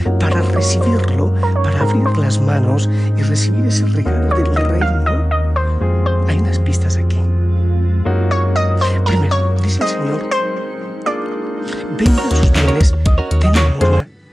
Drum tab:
CC |----------------|----------------|----------------|----------------|
HH |----------------|----------------|----------------|----------------|
CP |----------------|----------------|----------------|----------------|
SD |----------------|----------------|----------------|----------------|
BD |----------------|----------------|----------------|----------------|

CC |----------------|----------------|x---------------|
HH |----------------|----------------|x-x-xxx-x-x-x-x-|
CP |----------------|----------------|----x-------x---|
SD |----------------|----------------|----o-------o---|
BD |----------------|----------------|o--o--o-o-------|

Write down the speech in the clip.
para recibirlo, para abrir las manos y recibir ese regalo del reino, hay unas pistas aquí. Primero, dice el Señor, vendan sus bienes, den limosna,